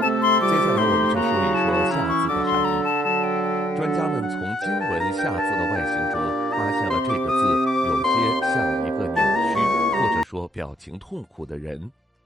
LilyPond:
<<
  \new Staff \with { instrumentName = "Flute" } { \time 3/4 \key g \minor \tempo 4 = 159 a''8 c'''8 d'''4 c'''4 | ais''4 a''8 a''8 ais''8 cis'''8 | d'''8 c'''8 bes''8 a''8 a''8 g''8 | g''4 fis''4 fis''4 |
g''8 a''8 bes''8 g''8 a''4 | g''4 d''4 bes''4 | c'''8 d'''8 ees'''4 d'''4 | c'''4 g''4 r4 |
a''8 ais''8 cis'''4 ais''4 | }
  \new Staff \with { instrumentName = "Oboe" } { \time 3/4 \key g \minor a'2 g'4 | fis'2 e'4 | a'2 a'4~ | a'4 a'4 fis''4 |
g''8 a''8 bes''8 g''8 a''4 | g''4 d''4 bes''4 | c'''8 d'''8 ees'''4 d'''4 | c'''4 g''4 r4 |
a''8 ais''8 cis'''4 ais''4 | }
  \new Staff \with { instrumentName = "Clarinet" } { \time 3/4 \key g \minor c'4 f'4 ees'4 | fis'4 e'4 cis'4 | d'2 d'4~ | d'4 d'4. r8 |
bes'4 bes'2 | g'4 g'4 g'4 | g'4 g'2 | g'4 g'2 |
g'8 e'8 g'8 e'8 g'8 e'8 | }
  \new Staff \with { instrumentName = "French horn" } { \time 3/4 \key g \minor a4 g8 g8 a4 | ais8 g8 fis4 e4 | fis2 fis4~ | fis4 fis4. r8 |
d'4 d'2 | d'4 d'4 d'4 | c'4 c'2 | c'4 c'2 |
g8 ais8 g8 ais8 g8 ais8 | }
  \new Staff \with { instrumentName = "Bassoon" } { \clef bass \time 3/4 \key g \minor c2. | cis2. | d2.~ | d2~ d8 r8 |
g,2. | bes,2. | c2. | ees,2. |
cis,2. | }
>>